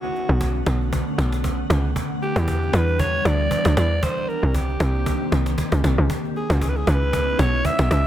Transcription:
Already playing: D3 A3 B3 C#4 F#4 F#5
0.04 cajon slap
0.15 cajon slap
0.29 B1, cajon slap
0.41 cajon bass
0.55 cajon slap
0.66 B1, cajon slap
0.81 cajon slap
0.93 cajon bass
1.07 cajon slap
1.18 B1, cajon slap
1.32 cajon slap
1.44 cajon bass
1.58 cajon slap
1.70 C#2, cajon slap
1.84 cajon slap
1.96 E3 G3 D4, cajon bass
2.10 cajon slap
2.22 G4, cajon slap
2.36 E2, cajon slap
2.48 cajon bass
2.62 cajon slap
2.73 E2 B4, cajon slap
2.88 cajon slap
2.99 C#5, cajon bass
3.14 cajon slap
3.25 D2 D5, cajon slap
3.40 cajon slap
3.51 cajon bass
3.65 D2, cajon slap
3.77 E2 D5, cajon slap
3.90 cajon slap
4.03 D#3 A#3 C4 D4 G4 C5, cajon bass
4.17 cajon slap
4.29 A#4, cajon slap
4.43 C2, cajon slap
4.55 G4, cajon bass
4.69 cajon slap
4.80 C2, cajon slap
4.95 cajon slap
5.06 cajon bass
5.21 cajon slap
5.32 C2, cajon slap
5.46 cajon slap
5.58 cajon bass, cajon slap
5.72 C#2, cajon slap
5.84 C2, cajon slap
5.98 C#2, cajon slap
6.10 G#3 B3 C#4 D#4 E4, cajon bass
6.24 cajon slap
6.36 G#4, cajon slap
6.50 C#2 F#4, cajon slap
6.62 G#4, cajon bass
6.69 B4
6.76 G#4, cajon slap
6.87 C#2 B4, cajon slap
7.02 cajon slap
7.13 cajon bass
7.28 cajon slap
7.39 B1 C#5, cajon slap
7.53 cajon slap
7.65 E5, cajon bass
7.79 B1, cajon slap
7.91 C#2 E5, cajon slap

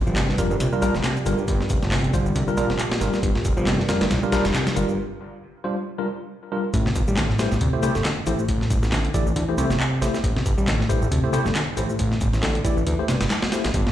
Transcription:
Already playing: F3 G3 A#3 D4 G4
0.07 G1 F3, shaker
0.16 C3, snare, clap, closed hi-hat, shaker
0.28 G2, snare
0.38 F2 G3 D4 F4 A#4, kick, closed hi-hat, shaker
0.50 G1 G2, shaker
0.60 C2 A#2, closed hi-hat, shaker
0.72 G3 D4 F4 A#4, shaker
0.82 A#1 G3 D4 F4 A#4, closed hi-hat, shaker
0.94 F1 G3, snare, shaker
1.04 C3, snare, clap, closed hi-hat, shaker
1.16 shaker
1.25 G1 D3 G3 D4 F4 A#4, closed hi-hat, shaker
1.38 G2, shaker
1.48 G1, kick, closed hi-hat, shaker
1.61 snare
1.69 F1, kick, closed hi-hat, shaker
1.82 G1, snare, shaker
1.91 C3, snare, clap, open hi-hat, shaker
2.04 closed hi-hat
2.13 D3 G3 D4 F4 C5, kick, closed hi-hat, shaker
2.26 G1, shaker
2.35 C2 D3, closed hi-hat, shaker
2.48 G3 D4 F4 A#4, shaker
2.57 A#1 A#2 G3 D4 F4 A#4, closed hi-hat, shaker
2.69 F1, snare, shaker
2.79 clap, closed hi-hat, shaker
2.92 snare, shaker
3.01 G1 G3 D4 F4 A#4, snare, closed hi-hat, shaker
3.13 snare, shaker
3.23 G1 G2, kick, closed hi-hat, shaker
3.35 A#2, snare
3.45 F1, kick, closed hi-hat, shaker
3.57 G1 F3, shaker
3.67 C3, snare, clap, closed hi-hat, shaker
3.79 G2, snare
3.89 F2 G3 D4 F4 A#4, snare, closed hi-hat, shaker
4.01 G1 G2, snare, closed hi-hat, shaker
4.10 C2 A#2, snare, closed hi-hat, shaker
4.23 G3 D4 F4 A#4, shaker
4.32 A#1 G3 D4 F4 A#4, snare, closed hi-hat, shaker
4.45 F1 G3, snare, closed hi-hat, shaker
4.54 C3, snare, clap, closed hi-hat, shaker
4.67 snare, closed hi-hat, shaker
4.76 G1 D3 G3 D4 F4 A#4, closed hi-hat, shaker
4.88 G2, shaker
5.64 G3 D4 F4 C5
5.99 G3 D4 F4 A#4
6.52 G3 D4 F4 A#4
6.74 A1 A2, kick, closed hi-hat, shaker
6.86 C3, snare
6.95 G1, kick, closed hi-hat, shaker
7.08 A1 G3, shaker
7.17 D3, snare, clap, closed hi-hat, shaker
7.30 A2, snare
7.39 G2 A3 E4 G4 C5, snare, closed hi-hat, shaker
7.51 A1 A2, snare, shaker
7.61 D2 C3, closed hi-hat, shaker
7.73 A3 E4 G4 C5
7.82 C2 A3 E4 G4 C5, closed hi-hat, shaker
7.95 G1 A3, snare, shaker
8.05 D3, snare, clap, closed hi-hat, shaker
8.26 A1 E3 A3 E4 G4 C5, closed hi-hat, shaker
8.39 A2, shaker
8.48 A1, kick, closed hi-hat, shaker
8.61 snare
8.70 G1, kick, closed hi-hat, shaker
8.82 A1, snare, shaker
8.92 D3, snare, clap, open hi-hat, shaker
9.05 closed hi-hat
9.14 E3 A3 E4 G4 D5, kick, closed hi-hat, shaker
9.26 A1, shaker
9.36 D2 E3, closed hi-hat, shaker
9.49 A3 E4 G4 C5
9.58 C2 C3 A3 E4 G4 C5, closed hi-hat, shaker
9.70 G1, snare, shaker
9.80 clap, shaker
10.02 A1 A3 E4 G4 C5, snare, closed hi-hat, shaker
10.14 snare, shaker
10.24 A1 A2, kick, closed hi-hat, shaker
10.36 C3, snare
10.46 G1, kick, closed hi-hat, shaker
10.58 A1 G3, shaker
10.67 D3, snare, clap, closed hi-hat, shaker
10.80 A2, snare
10.89 G2 A3 E4 G4 C5, kick, closed hi-hat, shaker
11.02 A1 A2, shaker
11.11 D2 C3, closed hi-hat, shaker
11.24 A3 E4 G4 C5
11.33 C2 A3 E4 G4 C5, closed hi-hat, shaker
11.45 G1 A3, snare, shaker
11.55 D3, snare, clap, closed hi-hat, shaker
11.77 A1 E3 A3 E4 G4 C5, closed hi-hat, shaker
11.89 A2, shaker
11.99 A1, kick, closed hi-hat, shaker
12.12 snare
12.21 G1, kick, closed hi-hat, shaker
12.33 A1, snare, shaker
12.43 D3, snare, clap, open hi-hat, shaker
12.55 closed hi-hat
12.65 E3 A3 E4 G4 D5, kick, closed hi-hat, shaker
12.77 A1, shaker
12.87 D2 E3, closed hi-hat, shaker
12.99 A3 E4 G4 C5
13.08 C2 G2, snare, closed hi-hat, shaker
13.21 G1, snare, closed hi-hat, shaker
13.30 snare, clap, closed hi-hat, shaker
13.42 snare
13.52 A3 E4 G4 C5, snare, closed hi-hat, shaker
13.64 A1, snare, closed hi-hat, shaker
13.74 G1 G2, kick, closed hi-hat, shaker
13.87 A#2, snare

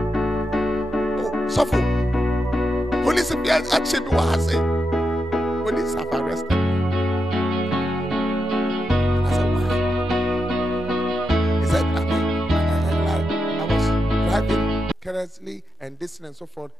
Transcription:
Already playing: A1 F#4 A4 D5 A5
0.14 A3 D4 F#4
0.52 A3 D4 F#4
0.93 A3 D4 F#4
1.33 A3 D4 F#4
1.72 B1 B3 D4 F#4 B4 B5
2.13 B3 D4 F#4
2.52 B3 D4 F#4
2.92 B3 D4 F#4
3.32 B3 D4 F#4
3.72 B3 D4 F#4
4.11 E2 B3 E4 G#4 E5 B5
4.53 B3 E4 G#4
4.92 B3 E4 G#4
5.32 B3 E4 G#4
5.71 B3 E4 G#4
6.12 B3 E4 G#4
6.50 F#2 C#3 F#3 A3 C#4 F#4 A4 C#5 F#5 C#6
6.91 F#3 A3 C#4 F#4
7.31 F#3 A3 C#4 F#4
7.51 F#3 A3 C#4 F#4
7.71 F#2 C#3 F#3 A3 C#4 F#4
8.10 F#3 A3 C#4 F#4
8.49 F#3 A3 C#4 F#4
8.70 F#3 A3 C#4 F#4
8.90 F#1 F#3 B3 D#4 F#4 B4 D#5 D#6
9.29 F#3 B3 D#4 F#4
9.69 F#3 B3 D#4 F#4
9.90 B3 D#4 F#4
10.09 F#3 B3 D#4 F#4
10.49 F#3 B3 D#4 F#4
10.88 F#3 B3 D#4 F#4
11.09 B3 D#4 F#4
11.29 E2 E3 A3 C#4 E4 A4 C#5 E5 C#6
11.69 E3 A3 C#4 E4
12.08 E3 A3 C#4 E4
12.29 A3 C#4 E4
12.49 E2 B2 E3 G#3 D4 E4 G#4 D5 B5
12.89 E3 G#3 D4 E4
13.29 E3 G#3 D4 E4
13.49 E3 G#3 D4 E4
13.69 A1 A2 E3 A3 C#4 E4 A4 C#5 C#6
14.09 E3 A3 C#4 E4
14.48 E3 A3 C#4 E4
14.69 A3 C#4 E4
14.88 A2

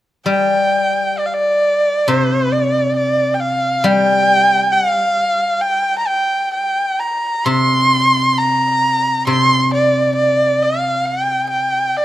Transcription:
0.26 G3 G5
1.18 D5
1.26 F5
1.34 D5
2.08 C3 C5
2.52 D5
2.96 D5
3.34 G5
3.40 F5
3.84 G3 G5
4.73 F5
5.61 G5
5.98 A#5
6.07 G5
6.54 G5
6.99 A#5
7.45 C3 C6
8.38 A#5
9.27 C3 C6
9.74 D5
10.16 D5
10.63 F5
11.06 G5
11.50 G5
11.97 D5

